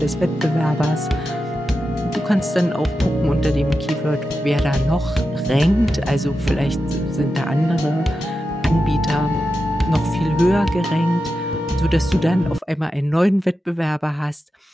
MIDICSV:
0, 0, Header, 1, 7, 480
1, 0, Start_track
1, 0, Tempo, 869565
1, 1654, Time_signature, 4, 2, 24, 8
1, 6945, End_track
2, 0, Start_track
2, 0, Title_t, "Soft synth lead"
2, 0, Program_c, 0, 80
2, 231, Note_on_c, 0, 77, 106
2, 446, Note_off_c, 0, 77, 0
2, 468, Note_on_c, 0, 78, 111
2, 709, Note_on_c, 0, 77, 109
2, 718, Note_off_c, 0, 78, 0
2, 1185, Note_on_c, 0, 75, 89
2, 1194, Note_off_c, 0, 77, 0
2, 1660, Note_off_c, 0, 75, 0
2, 1665, Note_on_c, 0, 73, 82
2, 1883, Note_off_c, 0, 73, 0
2, 1901, Note_on_c, 0, 73, 80
2, 2121, Note_off_c, 0, 73, 0
2, 2142, Note_on_c, 0, 75, 97
2, 3076, Note_off_c, 0, 75, 0
2, 4064, Note_on_c, 0, 77, 83
2, 4302, Note_on_c, 0, 78, 90
2, 4310, Note_off_c, 0, 77, 0
2, 4542, Note_on_c, 0, 80, 93
2, 4550, Note_off_c, 0, 78, 0
2, 4785, Note_on_c, 0, 81, 117
2, 4793, Note_off_c, 0, 80, 0
2, 5500, Note_off_c, 0, 81, 0
2, 5504, Note_on_c, 0, 82, 113
2, 6917, Note_off_c, 0, 82, 0
2, 6945, End_track
3, 0, Start_track
3, 0, Title_t, "Saxophone section"
3, 0, Program_c, 1, 65
3, 0, Note_on_c, 1, 51, 63
3, 0, Note_on_c, 1, 61, 56
3, 0, Note_on_c, 1, 68, 64
3, 2832, Note_off_c, 1, 61, 0
3, 2833, Note_off_c, 1, 51, 0
3, 2833, Note_off_c, 1, 68, 0
3, 3094, Note_on_c, 1, 50, 55
3, 3094, Note_on_c, 1, 61, 61
3, 3095, Note_on_c, 1, 66, 63
3, 3329, Note_off_c, 1, 61, 0
3, 3330, Note_off_c, 1, 50, 0
3, 3330, Note_off_c, 1, 66, 0
3, 3571, Note_on_c, 1, 63, 63
3, 3572, Note_on_c, 1, 53, 64
3, 3572, Note_on_c, 1, 70, 63
3, 4751, Note_off_c, 1, 53, 0
3, 4751, Note_off_c, 1, 63, 0
3, 4751, Note_off_c, 1, 70, 0
3, 5012, Note_on_c, 1, 62, 59
3, 5013, Note_on_c, 1, 53, 54
3, 5013, Note_on_c, 1, 69, 63
3, 5249, Note_off_c, 1, 53, 0
3, 5249, Note_off_c, 1, 62, 0
3, 5249, Note_off_c, 1, 69, 0
3, 5494, Note_on_c, 1, 62, 66
3, 5495, Note_on_c, 1, 52, 62
3, 5495, Note_on_c, 1, 70, 66
3, 6945, Note_off_c, 1, 52, 0
3, 6945, Note_off_c, 1, 62, 0
3, 6945, Note_off_c, 1, 70, 0
3, 6945, End_track
4, 0, Start_track
4, 0, Title_t, "Tine electric piano"
4, 0, Program_c, 2, 4
4, 0, Control_c, 2, 64, 127
4, 0, Note_on_c, 2, 47, 109
4, 0, Note_on_c, 2, 51, 90
4, 0, Note_on_c, 2, 54, 93
4, 0, Note_on_c, 2, 58, 96
4, 0, Note_on_c, 2, 61, 111
4, 89, Note_off_c, 2, 47, 0
4, 90, Note_off_c, 2, 51, 0
4, 92, Note_off_c, 2, 54, 0
4, 93, Note_off_c, 2, 58, 0
4, 94, Note_off_c, 2, 61, 0
4, 128, Note_on_c, 2, 47, 66
4, 130, Note_on_c, 2, 51, 59
4, 132, Note_on_c, 2, 54, 56
4, 135, Note_on_c, 2, 58, 55
4, 137, Note_on_c, 2, 61, 65
4, 884, Note_off_c, 2, 47, 0
4, 885, Note_off_c, 2, 51, 0
4, 886, Note_off_c, 2, 54, 0
4, 888, Note_off_c, 2, 58, 0
4, 889, Note_off_c, 2, 61, 0
4, 934, Note_on_c, 2, 59, 68
4, 938, Note_on_c, 2, 51, 68
4, 941, Note_on_c, 2, 54, 62
4, 943, Note_on_c, 2, 58, 68
4, 944, Note_on_c, 2, 61, 78
4, 1610, Note_off_c, 2, 59, 0
4, 1612, Note_off_c, 2, 51, 0
4, 1614, Note_off_c, 2, 54, 0
4, 1615, Note_off_c, 2, 58, 0
4, 1615, Note_off_c, 2, 61, 0
4, 1655, Note_on_c, 2, 47, 91
4, 1657, Note_on_c, 2, 51, 87
4, 1660, Note_on_c, 2, 54, 80
4, 1662, Note_on_c, 2, 58, 77
4, 1663, Note_on_c, 2, 63, 98
4, 2556, Note_off_c, 2, 47, 0
4, 2557, Note_off_c, 2, 51, 0
4, 2558, Note_off_c, 2, 54, 0
4, 2559, Note_off_c, 2, 58, 0
4, 2560, Note_off_c, 2, 63, 0
4, 2852, Note_on_c, 2, 47, 82
4, 2855, Note_on_c, 2, 51, 85
4, 2857, Note_on_c, 2, 54, 79
4, 2859, Note_on_c, 2, 58, 83
4, 2862, Note_on_c, 2, 63, 96
4, 3093, Note_off_c, 2, 47, 0
4, 3095, Note_off_c, 2, 51, 0
4, 3096, Note_off_c, 2, 54, 0
4, 3097, Note_off_c, 2, 58, 0
4, 3098, Note_off_c, 2, 63, 0
4, 3100, Control_c, 2, 64, 0
4, 3211, Control_c, 2, 64, 127
4, 3331, Note_on_c, 2, 50, 75
4, 3332, Note_on_c, 2, 52, 70
4, 3334, Note_on_c, 2, 54, 70
4, 3338, Note_on_c, 2, 57, 65
4, 3341, Note_on_c, 2, 61, 79
4, 3558, Note_off_c, 2, 50, 0
4, 3559, Note_off_c, 2, 52, 0
4, 3560, Note_off_c, 2, 54, 0
4, 3562, Note_off_c, 2, 57, 0
4, 3563, Note_off_c, 2, 61, 0
4, 3567, Note_on_c, 2, 49, 105
4, 3570, Note_on_c, 2, 53, 97
4, 3571, Note_on_c, 2, 56, 100
4, 3574, Note_on_c, 2, 60, 105
4, 3577, Note_on_c, 2, 63, 119
4, 3581, Control_c, 2, 64, 0
4, 3673, Control_c, 2, 64, 127
4, 3924, Note_off_c, 2, 49, 0
4, 3926, Note_off_c, 2, 53, 0
4, 3927, Note_off_c, 2, 56, 0
4, 3928, Note_off_c, 2, 60, 0
4, 3930, Note_off_c, 2, 63, 0
4, 3962, Note_on_c, 2, 49, 64
4, 3965, Note_on_c, 2, 53, 57
4, 3967, Note_on_c, 2, 56, 60
4, 3970, Note_on_c, 2, 60, 60
4, 3974, Note_on_c, 2, 63, 74
4, 4721, Note_off_c, 2, 49, 0
4, 4723, Note_off_c, 2, 53, 0
4, 4723, Note_off_c, 2, 56, 0
4, 4725, Note_off_c, 2, 60, 0
4, 4727, Note_off_c, 2, 63, 0
4, 4768, Note_on_c, 2, 49, 73
4, 4770, Note_on_c, 2, 53, 64
4, 4773, Note_on_c, 2, 56, 70
4, 4776, Note_on_c, 2, 60, 68
4, 4778, Note_on_c, 2, 65, 75
4, 5004, Note_off_c, 2, 53, 0
4, 5008, Note_on_c, 2, 47, 73
4, 5010, Note_on_c, 2, 53, 72
4, 5011, Note_off_c, 2, 49, 0
4, 5013, Note_on_c, 2, 55, 69
4, 5014, Note_off_c, 2, 56, 0
4, 5015, Note_off_c, 2, 60, 0
4, 5015, Note_on_c, 2, 57, 68
4, 5016, Note_off_c, 2, 65, 0
4, 5018, Note_on_c, 2, 62, 81
4, 5022, Control_c, 2, 64, 0
4, 5134, Control_c, 2, 64, 127
4, 5462, Note_off_c, 2, 47, 0
4, 5463, Note_off_c, 2, 53, 0
4, 5464, Note_off_c, 2, 55, 0
4, 5465, Note_off_c, 2, 57, 0
4, 5467, Note_off_c, 2, 62, 0
4, 5491, Note_on_c, 2, 46, 88
4, 5493, Note_on_c, 2, 52, 77
4, 5497, Note_on_c, 2, 54, 90
4, 5497, Note_on_c, 2, 58, 79
4, 5501, Note_on_c, 2, 62, 92
4, 5502, Control_c, 2, 64, 0
4, 5588, Control_c, 2, 64, 127
4, 6394, Note_off_c, 2, 46, 0
4, 6395, Note_off_c, 2, 52, 0
4, 6397, Note_off_c, 2, 54, 0
4, 6397, Note_off_c, 2, 58, 0
4, 6399, Note_off_c, 2, 62, 0
4, 6692, Note_on_c, 2, 46, 87
4, 6694, Note_on_c, 2, 52, 80
4, 6696, Note_on_c, 2, 54, 83
4, 6699, Note_on_c, 2, 58, 74
4, 6702, Note_on_c, 2, 62, 90
4, 6945, Note_off_c, 2, 46, 0
4, 6945, Note_off_c, 2, 52, 0
4, 6945, Note_off_c, 2, 54, 0
4, 6945, Note_off_c, 2, 58, 0
4, 6945, Note_off_c, 2, 62, 0
4, 6945, End_track
5, 0, Start_track
5, 0, Title_t, "Upright bass"
5, 0, Program_c, 3, 32
5, 0, Note_on_c, 3, 35, 94
5, 62, Note_off_c, 3, 35, 0
5, 936, Note_on_c, 3, 34, 79
5, 1133, Note_off_c, 3, 34, 0
5, 1662, Note_on_c, 3, 35, 100
5, 1982, Note_off_c, 3, 35, 0
5, 2623, Note_on_c, 3, 34, 89
5, 2818, Note_off_c, 3, 34, 0
5, 3014, Note_on_c, 3, 35, 74
5, 3084, Note_off_c, 3, 35, 0
5, 3101, Note_on_c, 3, 35, 80
5, 3223, Note_off_c, 3, 35, 0
5, 3252, Note_on_c, 3, 37, 90
5, 3322, Note_off_c, 3, 37, 0
5, 3342, Note_on_c, 3, 35, 83
5, 3578, Note_off_c, 3, 35, 0
5, 3578, Note_on_c, 3, 34, 99
5, 3900, Note_off_c, 3, 34, 0
5, 4775, Note_on_c, 3, 32, 75
5, 4973, Note_off_c, 3, 32, 0
5, 5020, Note_on_c, 3, 31, 80
5, 5415, Note_off_c, 3, 31, 0
5, 5499, Note_on_c, 3, 34, 97
5, 5820, Note_off_c, 3, 34, 0
5, 6461, Note_on_c, 3, 36, 83
5, 6657, Note_off_c, 3, 36, 0
5, 6856, Note_on_c, 3, 36, 73
5, 6925, Note_off_c, 3, 36, 0
5, 6945, End_track
6, 0, Start_track
6, 0, Title_t, "Muted upright bass strokes"
6, 135, Note_on_c, 9, 29, 40
6, 190, Note_off_c, 9, 29, 0
6, 856, Note_on_c, 9, 29, 42
6, 911, Note_off_c, 9, 29, 0
6, 2058, Note_on_c, 9, 29, 43
6, 2114, Note_off_c, 9, 29, 0
6, 3973, Note_on_c, 9, 29, 42
6, 4028, Note_off_c, 9, 29, 0
6, 4692, Note_on_c, 9, 29, 43
6, 4747, Note_off_c, 9, 29, 0
6, 5897, Note_on_c, 9, 29, 41
6, 5952, Note_off_c, 9, 29, 0
6, 6694, Note_on_c, 9, 29, 39
6, 6750, Note_off_c, 9, 29, 0
6, 6945, End_track
7, 0, Start_track
7, 0, Title_t, "Drums"
7, 124, Note_on_c, 9, 63, 54
7, 179, Note_off_c, 9, 63, 0
7, 215, Note_on_c, 9, 62, 24
7, 227, Note_on_c, 9, 42, 73
7, 228, Note_on_c, 9, 37, 99
7, 270, Note_off_c, 9, 62, 0
7, 282, Note_off_c, 9, 42, 0
7, 283, Note_off_c, 9, 37, 0
7, 369, Note_on_c, 9, 62, 26
7, 424, Note_off_c, 9, 62, 0
7, 459, Note_on_c, 9, 42, 71
7, 459, Note_on_c, 9, 63, 72
7, 514, Note_off_c, 9, 42, 0
7, 514, Note_off_c, 9, 63, 0
7, 611, Note_on_c, 9, 64, 58
7, 613, Note_on_c, 9, 36, 79
7, 666, Note_off_c, 9, 64, 0
7, 668, Note_off_c, 9, 36, 0
7, 694, Note_on_c, 9, 42, 75
7, 694, Note_on_c, 9, 62, 31
7, 694, Note_on_c, 9, 63, 48
7, 749, Note_off_c, 9, 42, 0
7, 749, Note_off_c, 9, 62, 0
7, 749, Note_off_c, 9, 63, 0
7, 849, Note_on_c, 9, 62, 26
7, 904, Note_off_c, 9, 62, 0
7, 931, Note_on_c, 9, 63, 59
7, 932, Note_on_c, 9, 36, 86
7, 935, Note_on_c, 9, 42, 65
7, 986, Note_off_c, 9, 63, 0
7, 987, Note_off_c, 9, 36, 0
7, 990, Note_off_c, 9, 42, 0
7, 1089, Note_on_c, 9, 42, 38
7, 1144, Note_off_c, 9, 42, 0
7, 1172, Note_on_c, 9, 42, 76
7, 1186, Note_on_c, 9, 37, 99
7, 1227, Note_off_c, 9, 42, 0
7, 1241, Note_off_c, 9, 37, 0
7, 1321, Note_on_c, 9, 62, 28
7, 1321, Note_on_c, 9, 63, 56
7, 1321, Note_on_c, 9, 64, 57
7, 1376, Note_off_c, 9, 62, 0
7, 1376, Note_off_c, 9, 63, 0
7, 1376, Note_off_c, 9, 64, 0
7, 1427, Note_on_c, 9, 42, 54
7, 1482, Note_off_c, 9, 42, 0
7, 1574, Note_on_c, 9, 36, 78
7, 1629, Note_off_c, 9, 36, 0
7, 1649, Note_on_c, 9, 64, 59
7, 1657, Note_on_c, 9, 36, 95
7, 1657, Note_on_c, 9, 42, 71
7, 1704, Note_off_c, 9, 64, 0
7, 1712, Note_off_c, 9, 36, 0
7, 1712, Note_off_c, 9, 42, 0
7, 1898, Note_on_c, 9, 42, 56
7, 1953, Note_off_c, 9, 42, 0
7, 2044, Note_on_c, 9, 63, 59
7, 2055, Note_on_c, 9, 36, 77
7, 2099, Note_off_c, 9, 63, 0
7, 2111, Note_off_c, 9, 36, 0
7, 2136, Note_on_c, 9, 62, 27
7, 2145, Note_on_c, 9, 42, 70
7, 2146, Note_on_c, 9, 37, 96
7, 2191, Note_off_c, 9, 62, 0
7, 2201, Note_off_c, 9, 42, 0
7, 2202, Note_off_c, 9, 37, 0
7, 2286, Note_on_c, 9, 62, 26
7, 2341, Note_off_c, 9, 62, 0
7, 2375, Note_on_c, 9, 63, 74
7, 2378, Note_on_c, 9, 42, 79
7, 2431, Note_off_c, 9, 63, 0
7, 2433, Note_off_c, 9, 42, 0
7, 2528, Note_on_c, 9, 64, 61
7, 2532, Note_on_c, 9, 36, 80
7, 2583, Note_off_c, 9, 64, 0
7, 2587, Note_off_c, 9, 36, 0
7, 2611, Note_on_c, 9, 62, 31
7, 2611, Note_on_c, 9, 63, 46
7, 2612, Note_on_c, 9, 42, 76
7, 2666, Note_off_c, 9, 62, 0
7, 2666, Note_off_c, 9, 63, 0
7, 2668, Note_off_c, 9, 42, 0
7, 2851, Note_on_c, 9, 36, 92
7, 2853, Note_on_c, 9, 63, 60
7, 2854, Note_on_c, 9, 42, 66
7, 2906, Note_off_c, 9, 36, 0
7, 2908, Note_off_c, 9, 63, 0
7, 2909, Note_off_c, 9, 42, 0
7, 3006, Note_on_c, 9, 42, 42
7, 3062, Note_off_c, 9, 42, 0
7, 3091, Note_on_c, 9, 42, 74
7, 3093, Note_on_c, 9, 62, 28
7, 3104, Note_on_c, 9, 37, 100
7, 3146, Note_off_c, 9, 42, 0
7, 3149, Note_off_c, 9, 62, 0
7, 3160, Note_off_c, 9, 37, 0
7, 3243, Note_on_c, 9, 62, 25
7, 3243, Note_on_c, 9, 63, 57
7, 3243, Note_on_c, 9, 64, 59
7, 3248, Note_on_c, 9, 36, 87
7, 3298, Note_off_c, 9, 62, 0
7, 3298, Note_off_c, 9, 63, 0
7, 3298, Note_off_c, 9, 64, 0
7, 3303, Note_off_c, 9, 36, 0
7, 3345, Note_on_c, 9, 42, 59
7, 3401, Note_off_c, 9, 42, 0
7, 3571, Note_on_c, 9, 62, 26
7, 3571, Note_on_c, 9, 64, 61
7, 3575, Note_on_c, 9, 36, 102
7, 3575, Note_on_c, 9, 42, 71
7, 3626, Note_off_c, 9, 62, 0
7, 3626, Note_off_c, 9, 64, 0
7, 3630, Note_off_c, 9, 36, 0
7, 3630, Note_off_c, 9, 42, 0
7, 3727, Note_on_c, 9, 62, 26
7, 3782, Note_off_c, 9, 62, 0
7, 3814, Note_on_c, 9, 42, 62
7, 3870, Note_off_c, 9, 42, 0
7, 3966, Note_on_c, 9, 63, 55
7, 4022, Note_off_c, 9, 63, 0
7, 4063, Note_on_c, 9, 42, 71
7, 4064, Note_on_c, 9, 37, 95
7, 4119, Note_off_c, 9, 42, 0
7, 4120, Note_off_c, 9, 37, 0
7, 4209, Note_on_c, 9, 62, 25
7, 4264, Note_off_c, 9, 62, 0
7, 4295, Note_on_c, 9, 42, 76
7, 4297, Note_on_c, 9, 63, 78
7, 4351, Note_off_c, 9, 42, 0
7, 4352, Note_off_c, 9, 63, 0
7, 4450, Note_on_c, 9, 36, 86
7, 4450, Note_on_c, 9, 64, 54
7, 4505, Note_off_c, 9, 36, 0
7, 4505, Note_off_c, 9, 64, 0
7, 4532, Note_on_c, 9, 42, 81
7, 4532, Note_on_c, 9, 62, 33
7, 4532, Note_on_c, 9, 63, 49
7, 4587, Note_off_c, 9, 42, 0
7, 4587, Note_off_c, 9, 62, 0
7, 4587, Note_off_c, 9, 63, 0
7, 4687, Note_on_c, 9, 62, 26
7, 4742, Note_off_c, 9, 62, 0
7, 4770, Note_on_c, 9, 36, 96
7, 4772, Note_on_c, 9, 63, 65
7, 4774, Note_on_c, 9, 42, 63
7, 4826, Note_off_c, 9, 36, 0
7, 4828, Note_off_c, 9, 63, 0
7, 4829, Note_off_c, 9, 42, 0
7, 5010, Note_on_c, 9, 42, 72
7, 5011, Note_on_c, 9, 62, 29
7, 5024, Note_on_c, 9, 37, 103
7, 5065, Note_off_c, 9, 42, 0
7, 5067, Note_off_c, 9, 62, 0
7, 5079, Note_off_c, 9, 37, 0
7, 5159, Note_on_c, 9, 62, 27
7, 5159, Note_on_c, 9, 63, 65
7, 5159, Note_on_c, 9, 64, 60
7, 5215, Note_off_c, 9, 62, 0
7, 5215, Note_off_c, 9, 63, 0
7, 5215, Note_off_c, 9, 64, 0
7, 5265, Note_on_c, 9, 42, 55
7, 5320, Note_off_c, 9, 42, 0
7, 5411, Note_on_c, 9, 36, 89
7, 5467, Note_off_c, 9, 36, 0
7, 5489, Note_on_c, 9, 62, 25
7, 5489, Note_on_c, 9, 64, 59
7, 5494, Note_on_c, 9, 36, 104
7, 5494, Note_on_c, 9, 42, 69
7, 5544, Note_off_c, 9, 62, 0
7, 5544, Note_off_c, 9, 64, 0
7, 5549, Note_off_c, 9, 42, 0
7, 5550, Note_off_c, 9, 36, 0
7, 5647, Note_on_c, 9, 62, 25
7, 5702, Note_off_c, 9, 62, 0
7, 5735, Note_on_c, 9, 42, 61
7, 5790, Note_off_c, 9, 42, 0
7, 5884, Note_on_c, 9, 63, 58
7, 5893, Note_on_c, 9, 36, 91
7, 5939, Note_off_c, 9, 63, 0
7, 5948, Note_off_c, 9, 36, 0
7, 5984, Note_on_c, 9, 42, 71
7, 5985, Note_on_c, 9, 37, 94
7, 6039, Note_off_c, 9, 42, 0
7, 6040, Note_off_c, 9, 37, 0
7, 6214, Note_on_c, 9, 63, 70
7, 6216, Note_on_c, 9, 42, 73
7, 6269, Note_off_c, 9, 63, 0
7, 6271, Note_off_c, 9, 42, 0
7, 6364, Note_on_c, 9, 64, 61
7, 6419, Note_off_c, 9, 64, 0
7, 6447, Note_on_c, 9, 63, 50
7, 6451, Note_on_c, 9, 42, 73
7, 6502, Note_off_c, 9, 63, 0
7, 6506, Note_off_c, 9, 42, 0
7, 6604, Note_on_c, 9, 62, 25
7, 6659, Note_off_c, 9, 62, 0
7, 6688, Note_on_c, 9, 63, 60
7, 6690, Note_on_c, 9, 36, 100
7, 6692, Note_on_c, 9, 42, 65
7, 6743, Note_off_c, 9, 63, 0
7, 6745, Note_off_c, 9, 36, 0
7, 6747, Note_off_c, 9, 42, 0
7, 6945, End_track
0, 0, End_of_file